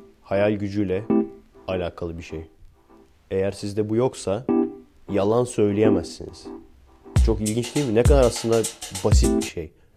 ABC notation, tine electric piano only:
X:1
M:4/4
L:1/16
Q:"Swing 16ths" 1/4=101
K:Am
V:1 name="Tine electric piano"
z6 z [A,CEG] z8 | z12 z2 [B,DEG] z | z6 z [B,DEG] z8 | z12 z2 [A,CEG] z |]